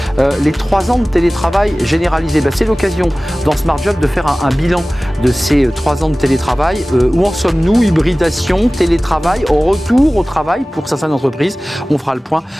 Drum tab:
HH |xxoxxxoxxxoxxxox|xxoxxxoxxxoxxxox|xxoxxxoxxxoxxxox|xxoxxxoxxxoxxxox|
SH |x-x---x-x-x---x-|----------------|----------------|----------------|
CP |----x-------x---|----x-------x---|----x-------x---|----x-------x---|
SD |--o-o-------o--o|----------------|----------------|----------------|
FT |----------------|----------------|----------------|----------------|
BD |o---o--oo---o---|o---o---o---o---|o---o--oo---o---|o---o---o---o---|

HH |xxoxxxoxxxoxxxox|o---------------|
SH |----------------|----------------|
CP |----x-------x---|----------------|
SD |----------------|----------------|
FT |----------------|o---------------|
BD |o---o--oo---o---|o---------------|